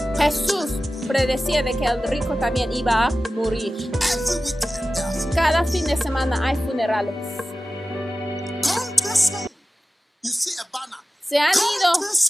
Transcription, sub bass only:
Already playing: G1
0.34 D1
0.68 G1
1.18 F1
1.72 F1
2.06 F1
2.56 F1
3.10 C2
3.44 F1
3.94 E1
4.48 E1
4.82 E1
5.32 D2
5.85 C2
6.20 D2

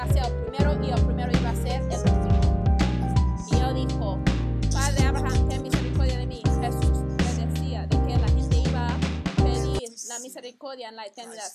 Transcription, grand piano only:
Already playing: G3 A3 C#4 E4
0.09 C#5
0.23 B4
0.47 A4
0.58 F3 G#3 C4 D4 G#4
1.33 G4
1.56 A#4
1.69 C5
1.92 G#4 D#5
2.04 F3 G#3 B3 D4 G4 F5
2.29 F5
2.66 G5
2.79 G#5
3.02 G5
3.16 B5
3.51 D#3 G3 A#3 C4 G4
4.97 D#3 G3 A#3 C4 G4
6.44 D#3 G3 A#3 C4 G4
7.91 D#3 G3 A#3 C4 G4
9.37 D#3 G3 A#3 C4 G4
9.73 C3 G3 A#3 C4

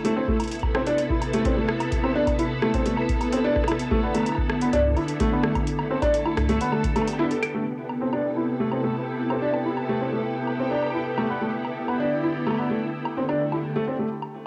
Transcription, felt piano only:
0.05 A3
0.16 C4
0.28 A3
0.75 C4
0.87 D4
1.10 E4
1.33 A3
1.45 C4
1.57 A3
2.04 C4
2.15 D4
2.39 E4
2.62 A3
2.74 C4
2.86 A3
3.33 C4
3.44 D4
3.68 E4
3.91 A3
4.03 B3
4.15 A3
4.62 B3
4.73 D4
4.97 E4
5.20 A3
5.32 B3
5.44 A3
5.90 C4
6.02 D4
6.26 E4
6.49 A3
6.61 B3
6.73 A3
6.96 A3
7.19 E4
7.31 A4
7.55 A3
8.01 C4
8.13 D4
8.37 E4
8.60 A3
8.72 C4
8.83 A3
9.30 C4
9.42 D4
9.65 E4
9.89 A3
10.01 C4
10.12 A3
10.59 C4
10.71 D4
10.94 E4
11.18 A3
11.30 B3
11.41 A3
11.88 B3
12.00 D4
12.23 E4
12.47 A3
12.58 B3
12.70 A3
13.17 C4
13.29 D4
13.52 E4
13.76 A3
13.87 C4
13.99 A3

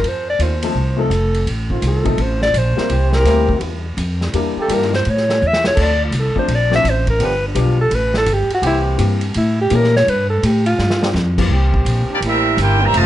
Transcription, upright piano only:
0.62 F3 A3 C4 D#4 A4
0.97 F3 A3 C4 D#4 A4
2.04 F3 A3 C4 D#4 A4
2.76 G3 A#3 C4 E4 A#4
3.25 G3 A#3 C4 E4 A#4
4.34 G3 A#3 D4 E4 A#4
4.70 G3 A#3 D4 E4 A#4
6.36 F3 A3 C4 D4 A4
6.70 F3 A3 C4 D4 C5
7.55 F3 G3 B3 D4 G4
8.98 E3 G3 A#3 C4 G4
9.71 E3 A3 A#3 C#4 G4
11.38 E3 G3 A#3 C4 G4

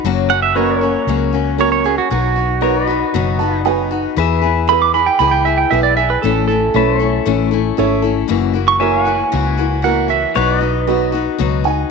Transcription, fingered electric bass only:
0.04 F#1
1.07 C#2
2.11 B1
3.14 F#1
4.17 E2
5.20 C#2
5.72 B1
6.24 A1
6.75 B1
7.27 A1
7.78 G#1
8.30 F#1
9.34 C#2
10.36 B1
11.40 C#2

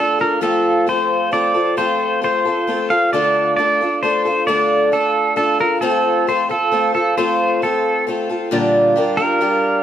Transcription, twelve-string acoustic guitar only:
Already playing: A3
0.00 D4 F4 A4
0.19 D4 F4 A4
0.41 F3 A3 C4 F4 A4
0.87 A3 C4 F4 A4
1.31 A3 C4 F4 A4
1.54 C4 F4 A4
1.77 F3 A3 C4 F4 A4
2.21 A3 C4 F4 A4
2.45 C4 F4 A4
2.67 A3 C4 F4 A4
2.90 C4 F4 A4
3.13 D3 A3 D4 F4 A4
3.58 A3 D4 F4 A4
3.81 D4 F4 A4
4.03 A3 D4 F4 A4
4.25 D4 F4 A4
4.48 D3 A3 D4 F4 A4
4.92 A3 D4 F4 A4
5.36 A3 D4 F4 A4
5.60 D4 F4 A4
5.82 F3 A3 C4 F4 A4
6.27 A3 C4 F4 A4
6.49 C4 F4 A4
6.72 A3 C4 F4 A4
6.94 C4 F4 A4
7.17 F3 A3 C4 F4 A4
7.62 A3 C4 F4 A4
8.07 A3 C4 F4 A4
8.29 C4 F4 A4
8.51 A#2 D3 G3 D4 F4 A#4
8.96 G3 D4 F4 A#4
9.18 G3 D4 F4 A#4
9.41 G3 D4 F4 A#4

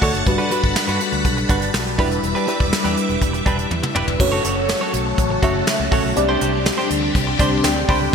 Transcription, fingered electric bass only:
0.02 D2
0.14 F#1
0.27 G1
0.64 G1
0.76 muted fingered electric bass stroke
0.88 G2
1.12 D2
1.25 B1
1.49 G1
1.74 B1
1.99 E1
2.23 E1
2.60 E1
2.73 muted fingered electric bass stroke
2.85 E2
3.09 E1
3.22 E1
3.46 E1
3.71 E2
3.95 E1
4.08 F1
4.20 F#1
4.45 F#1
4.94 B1
5.18 A1
5.43 F#1
5.80 C#2
5.92 A#1
6.04 B1
6.17 C2
6.41 C2
6.90 D2
7.15 C2
7.39 C2
7.64 D2
7.89 C#2

